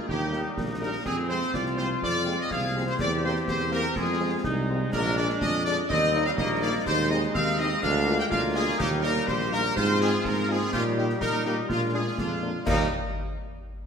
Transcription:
Already playing: A#3
0.07 D#2 G3 D#4 G4, concert bass drum
0.32 G3 A#3 D#4, snare
0.57 A#1, concert bass drum, snare
0.81 G3 A#3 D#4 A#4
1.05 F2 F3 C4 G#4, concert bass drum, snare, crash
1.29 F3 G#3 C4 C5
1.42 snare
1.54 C2 F4 D5, concert bass drum, snare
1.66 snare
1.77 F3 G#3 C4 C5, snare
2.02 F2 D5, concert bass drum
2.26 F3 G#3 C4, snare
2.38 D#5
2.50 C2 G#4 F5, concert bass drum, snare
2.75 F3 G#3 C4
2.87 C5
2.99 E2 A#3 C4 G4 D5, concert bass drum, snare, crash
3.23 G3 A#3 C4 C5
3.36 snare
3.48 E2 C5, concert bass drum, snare
3.60 snare
3.71 G3 A#3 C4 A#4, snare
3.96 F2 G#3 F4 G#4, concert bass drum, snare
4.21 F3 G#3 C4
4.44 C2 D#4, concert bass drum, snare
4.70 F3 G#3 C4
4.93 A#1 D4 A#4, concert bass drum, snare, crash
5.17 F3 G#3 D4 D5
5.29 snare
5.41 F2 D#5, concert bass drum, snare
5.54 snare
5.65 F3 G#3 D4 D5, snare
5.89 D#2 G3 C4 D#4 D#5, concert bass drum
6.14 G3 A#3 D#4, snare
6.25 F5
6.38 A#1 A#3 D#5, concert bass drum, snare
6.61 G3 A#3 D#4 D5
6.86 D#2 G#3 D#4 C5, concert bass drum, snare, crash
7.09 G#3 C4 D#4 D#5
7.23 snare
7.34 D#2 C4 F5, concert bass drum, snare
7.47 snare
7.58 G#3 C4 D#4 D#5, snare
7.82 D2 A#3 D4 F5, concert bass drum
8.07 G#3 A#3 F4, snare
8.19 G5
8.30 D2 F4 F5, concert bass drum, snare
8.55 G#3 A#3 F4 G#4
8.79 D#2 G3 D#4 G4, concert bass drum, snare, crash
9.02 G3 A#3 D#4 A#4
9.16 snare
9.27 A#1 G4 C5, concert bass drum, snare
9.41 snare
9.52 G3 A#3 D#4 A#4, snare
9.75 G#2 F3 C4 F4 C5, concert bass drum
10.01 G#3 C4 F4 G#4, snare
10.25 G#2 A#4, concert bass drum, snare
10.49 G#3 C4 F4 G#4
10.72 A#2 G3 D#4 F4 G4, concert bass drum, snare, crash
10.97 G3 A#3 D#4 G4
11.09 snare
11.21 A#2 D#4 A#4, concert bass drum, snare
11.33 snare
11.45 G3 A#3 D#4 G4, snare
11.69 A#2 G#3 D4 F4, concert bass drum, snare
11.93 G#3 A#3 D4 G#4
12.17 F2 D4 F4, concert bass drum, snare
12.42 G#3 A#3 D4
12.66 D#2 G3 A#3 D#4 G4 A#4 D#5, concert bass drum, snare, crash

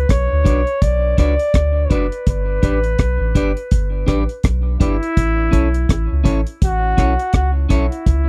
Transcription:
Already playing: B4
0.09 B1 C#5, kick, cross-stick, closed hi-hat
0.32 D2
0.44 B1 D4 F#4 B4 D5, kick, closed hi-hat
0.67 closed hi-hat
0.82 B1 D5, kick, closed hi-hat
1.18 C#2 D4 F#4 B4 D5, kick, cross-stick, closed hi-hat
1.39 closed hi-hat
1.54 D2, kick, cross-stick, closed hi-hat
1.85 C#5
1.90 F#1 D4 F#4 B4 D5, kick, closed hi-hat
2.12 closed hi-hat
2.27 G1 B4, kick, closed hi-hat
2.62 A1 D4 G4 B4 D5, kick, closed hi-hat
2.84 closed hi-hat
2.99 B1, kick, cross-stick, closed hi-hat
3.20 A1
3.35 G1 D4 G4 B4 D5, kick, closed hi-hat
3.57 closed hi-hat
3.71 G1, kick, closed hi-hat
4.07 A1 D4 G4 B4 D5, kick, cross-stick, closed hi-hat
4.29 closed hi-hat
4.44 B1, kick, cross-stick, closed hi-hat
4.80 G1 D4 E4 G4 B4 D5, kick, closed hi-hat
5.03 closed hi-hat
5.17 A1, kick, closed hi-hat
5.51 B1 C#4 E4 A4 C#5, kick, closed hi-hat
5.74 closed hi-hat
5.89 A1, kick, cross-stick, closed hi-hat
6.12 C#2
6.24 A1 C#4 E4 A4 C#5, kick, closed hi-hat
6.47 closed hi-hat
6.62 A1 F#4, kick, closed hi-hat
6.97 B1 C#4 E4 A4 C#5, kick, cross-stick, closed hi-hat
7.19 closed hi-hat
7.33 C#2 F#4, kick, cross-stick, closed hi-hat
7.69 B1 C#4 E4 A4 C#5, kick, closed hi-hat
7.92 closed hi-hat
8.06 C#2, kick, closed hi-hat

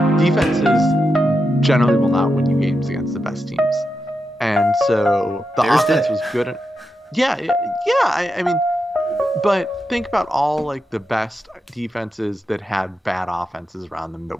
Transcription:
Already playing: D#3 G#3 C4 F4
0.42 cajon slap
0.66 F5, cajon slap
0.74 cajon slap
0.82 cajon slap
0.91 cajon slap
1.15 D#5
1.39 C#3 A#3
1.88 C#5
3.58 D#5
4.56 F5
4.81 C#5
5.06 F5
5.79 D#5
7.49 F5
8.46 F5
8.96 D#5
9.20 C#5

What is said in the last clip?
defenses generally will not win you games against the best teams. And so the Bears offense did. was good. at- Yeah, yeah, yeah. I, I mean, but think about all like the best defenses that had bad offenses around them that